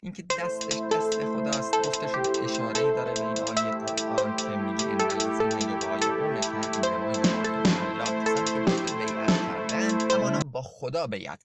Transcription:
0.30 A3 E4 C5, closed hi-hat
0.61 closed hi-hat
0.71 closed hi-hat
0.91 A4, closed hi-hat
1.12 closed hi-hat
1.53 closed hi-hat
1.73 A4, closed hi-hat
1.84 closed hi-hat
1.93 closed hi-hat
2.14 G4
2.24 closed hi-hat
2.34 closed hi-hat
2.55 closed hi-hat
2.75 A4, closed hi-hat
3.16 closed hi-hat
3.36 closed hi-hat
3.47 closed hi-hat
3.57 G4 E5, closed hi-hat
3.88 closed hi-hat
3.98 closed hi-hat
4.18 C5, closed hi-hat
4.38 closed hi-hat
4.79 closed hi-hat
4.99 A4, closed hi-hat
5.10 closed hi-hat
5.20 closed hi-hat
5.40 A4
5.51 closed hi-hat
5.61 closed hi-hat
5.81 closed hi-hat
6.02 A4, closed hi-hat
6.42 closed hi-hat
6.63 closed hi-hat
6.73 closed hi-hat
6.83 C5, closed hi-hat
7.14 closed hi-hat
7.24 snare, closed hi-hat
7.44 A4, closed hi-hat
7.65 snare, closed hi-hat
8.06 closed hi-hat
8.26 A4, closed hi-hat
8.37 closed hi-hat
8.47 closed hi-hat
8.67 G4, snare
8.77 closed hi-hat
8.87 closed hi-hat
9.08 closed hi-hat
9.28 A4, snare, closed hi-hat
9.69 closed hi-hat
9.89 closed hi-hat
10.00 closed hi-hat
10.10 C5 E5, closed hi-hat, riser

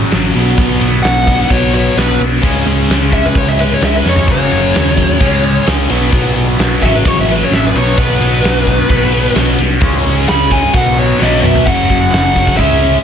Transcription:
Already playing: F#2 C#3 F#3
0.11 A1 F#2 C#3 F#3, snare, ride
0.34 B1 B2 F#3 B3, ride
0.58 B1 B2 F#3 B3, kick, ride
0.81 B1 B2 F#3 B3, ride
1.03 B1 B2 F#3 B3 F#5, snare, ride
1.27 B2 F#3 B3, kick, ride
1.50 B1 B2 F#3 B3 C#5, kick, ride
1.72 B2 F#3 B3 C#5, ride
1.96 B1 B2 F#3 B3 B4, snare, ride
2.20 B1 B2 F#3 B3, ride
2.43 C#2 C#3 G#3 C#4, kick, ride
2.65 C#2 C#3 G#3 C#4, ride
2.89 C#2 C#3 G#3 C#4, snare, ride
3.12 C#3 G#3 C#4 E5, kick, ride
3.26 B4
3.35 C#2 C#3 G#3 C#4 C#5, kick, ride
3.49 E5
3.59 C#3 G#3 C#4 B4, ride
3.74 C#5
3.81 C#2 C#3 G#3 C#4 E5, snare, ride
3.97 B4
4.05 F2 C#3 G#3 C#4, snare
4.09 C#5
4.16 floor tom
4.28 F#1 F#2 C#3 F#3, kick, ride, crash
4.32 C#5
4.51 F#1 F#2 C#3 F#3, ride
4.74 D#2 F#2 C#3 F#3, snare, ride
4.97 F#2 C#3 F#3, kick, ride
5.19 C#2 C#3 G#3 C#4, kick, ride
5.43 C#3 G#3 C#4, ride
5.65 C#2 C#3 G#3 C#4, snare, ride
5.89 B1 B2 F#3 B3, ride
6.12 B1 B2 F#3 B3, kick, ride
6.35 B1 B2 F#3 B3, ride
6.59 B1 B2 F#3 B3, snare, ride
6.82 A1 F#2 C#3 F#3 E5, kick, ride
6.96 B4
7.05 A1 F#2 C#3 F#3 C#5, kick, ride
7.21 E5
7.28 F#2 C#3 F#3 B4, ride
7.44 C#5
7.51 A1 F#2 C#3 F#3 E5, snare, ride
7.67 B4
7.74 B1 B2 F#3 B3 C#5, ride
7.97 B1 B2 F#3 B3 B4, kick, ride
8.20 B1 B2 F#3 B3, ride
8.43 B1 B2 F#3 B3, snare, ride
8.67 B2 F#3 B3, kick, ride
8.89 B1 B2 F#3 B3, kick, ride
9.12 B2 F#3 B3, ride
9.35 B1 B2 F#3 B3, snare, ride
9.58 C2 B2 F#3 B3, ride
9.80 C#2 C#3 G#3 C#4, kick, ride
10.04 C#2 C#3 G#3 C#4, ride
10.28 C#2 C#3 G#3 C#4 B5, snare, ride
10.51 C#3 G#3 C#4 G#5, kick, ride
10.73 B1 B2 F#3 B3 F#5, kick, ride
10.97 B2 F#3 B3 C#5, ride
11.19 B1 B2 F#3 B3 C#5 D#5, snare
11.42 B1 B2 F#3 B3 E5, mid tom
11.56 floor tom
11.66 F#1 F#2 C#3 F#3 F#5, kick, crash
11.90 F#1 F#2 C#3 F#3, kick
12.11 F#1 F#2 C#3 F#3 F#5, snare, open hi-hat
12.36 F#2 C#3 F#3, kick
12.47 kick
12.57 C#2 C#3 G#3 C#4 E5, kick, open hi-hat
12.82 C#3 G#3 C#4

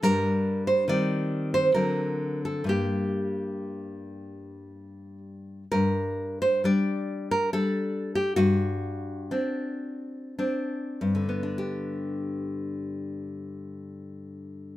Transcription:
0.03 G2 G3 D4 A#4
0.67 C5
0.88 D#3 G3 C4 D5
1.54 C5
1.74 D3 F#3 C4 A#4
2.45 A4
2.64 G2 G3 A#3
2.69 G4
5.72 G2 A#4
6.42 C5
6.64 G3 D4 D5
7.31 A#4
7.53 G3 D4 A4
8.15 G4
8.36 G2 F#4
9.31 C4 D4
10.39 C4 D4
11.01 G2
11.15 D3
11.29 B3
11.43 D4
11.58 G4

